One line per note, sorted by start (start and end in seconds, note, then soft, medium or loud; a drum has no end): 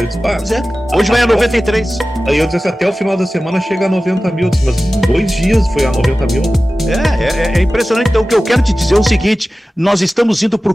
0.00 0.47 A1 medium
0.00 0.46 A3 medium
0.00 0.46 E4 medium
0.00 2.47 B4 medium
0.00 0.46 C5 medium
0.13 0.24 G4 medium
0.13 low conga medium
0.13 shaker soft
0.24 muted conga soft
0.39 0.49 D5 medium
0.39 shaker medium
0.49 2.51 B1 medium
0.49 2.49 B3 medium
0.49 2.49 F#4 medium
0.49 2.49 D5 medium
0.49 0.62 A5 medium
0.49 high conga medium
0.49 shaker medium
0.64 0.70 E4 medium
0.64 muted conga soft
0.64 shaker soft
0.74 0.88 D5 loud
0.89 0.99 F#5 medium
0.89 shaker medium
0.99 cross-stick loud
0.99 muted conga soft
0.99 shaker medium
1.14 1.24 A4 medium
1.14 shaker soft
1.39 1.49 E5 medium
1.39 shaker medium
1.50 muted conga soft
1.50 shaker medium
1.65 1.75 F#4 medium
1.65 shaker soft
1.75 low conga loud
1.90 2.00 D5 medium
1.90 muted conga soft
1.90 shaker medium
2.00 2.14 A5 medium
2.00 cross-stick loud
2.00 shaker medium
2.15 2.21 E4 medium
2.15 high conga loud
2.15 shaker soft
2.25 2.40 D5 loud
2.25 muted conga soft
2.25 high conga medium
2.40 2.50 F#5 medium
2.40 shaker medium
2.65 2.75 A4 loud
2.91 3.00 E5 medium
3.16 3.26 F#4 medium
3.41 3.51 D5 medium
3.52 3.65 A5 medium
3.67 3.72 E4 medium
3.77 3.85 E5 loud
3.92 4.01 E4 medium
4.17 4.23 A4 medium
4.17 high tom soft
4.28 mid tom medium
4.42 4.48 D5 medium
4.42 mid tom medium
4.53 4.98 A1 loud
4.53 8.52 A3 medium
4.53 8.52 E4 medium
4.53 9.26 B4 medium
4.53 8.52 C5 medium
4.53 kick loud
4.53 closed hi-hat soft
4.53 crash loud
4.53 shaker medium
4.68 4.77 A4 loud
4.78 open hi-hat medium
4.78 mid tom medium
4.78 shaker medium
4.93 5.02 E5 medium
4.93 closed hi-hat medium
4.93 shaker soft
5.03 kick loud
5.03 cross-stick loud
5.03 closed hi-hat soft
5.03 shaker medium
5.18 5.28 G4 medium
5.18 mid tom medium
5.28 5.73 E1 loud
5.28 open hi-hat medium
5.28 shaker medium
5.43 5.53 D5 medium
5.43 closed hi-hat medium
5.43 shaker soft
5.54 5.67 A5 medium
5.54 kick loud
5.54 closed hi-hat soft
5.54 shaker medium
5.69 5.74 E4 medium
5.79 6.61 A1 loud
5.79 5.93 D5 loud
5.79 open hi-hat medium
5.79 shaker medium
5.94 6.03 G5 medium
5.94 closed hi-hat medium
5.94 shaker soft
6.04 kick loud
6.04 cross-stick loud
6.04 closed hi-hat soft
6.04 shaker medium
6.19 6.28 A4 loud
6.29 open hi-hat medium
6.29 shaker medium
6.44 6.54 E5 medium
6.44 closed hi-hat medium
6.44 shaker soft
6.54 kick loud
6.54 closed hi-hat soft
6.54 shaker medium
6.69 7.24 E1 loud
6.69 6.79 G4 medium
6.80 open hi-hat medium
6.80 mid tom medium
6.80 shaker medium
6.94 7.04 D5 medium
6.94 closed hi-hat medium
6.94 shaker soft
7.05 7.18 A5 medium
7.05 kick loud
7.05 cross-stick loud
7.05 closed hi-hat soft
7.05 shaker medium
7.19 7.25 E4 medium
7.19 mid tom medium
7.30 7.75 E1 loud
7.30 7.44 D5 loud
7.30 open hi-hat medium
7.30 shaker loud
7.45 7.54 G5 medium
7.45 closed hi-hat medium
7.45 shaker soft
7.55 kick loud
7.55 closed hi-hat soft
7.55 shaker medium
7.70 7.79 A4 loud
7.80 open hi-hat medium
7.80 shaker loud
7.95 8.05 E5 medium
7.95 closed hi-hat medium
7.95 shaker soft
8.06 kick loud
8.06 cross-stick loud
8.06 closed hi-hat soft
8.06 mid tom medium
8.06 shaker medium
8.20 8.30 G4 medium
8.31 open hi-hat medium
8.31 shaker medium
8.45 8.55 D5 medium
8.45 closed hi-hat medium
8.45 shaker soft
8.56 9.26 B3 medium
8.56 9.26 F#4 medium
8.56 9.26 D5 medium
8.56 8.69 A5 medium
8.56 kick loud
8.56 closed hi-hat soft
8.56 shaker medium
8.71 9.26 B1 loud
8.71 8.76 E4 medium
8.81 8.95 D5 loud
8.81 open hi-hat medium
8.81 mid tom medium
8.81 shaker medium
8.96 9.05 F#5 medium
8.96 closed hi-hat soft
8.96 shaker soft
9.06 kick loud
9.06 cross-stick loud
9.06 closed hi-hat soft
9.06 shaker medium
9.21 9.26 A4 loud
9.21 mid tom medium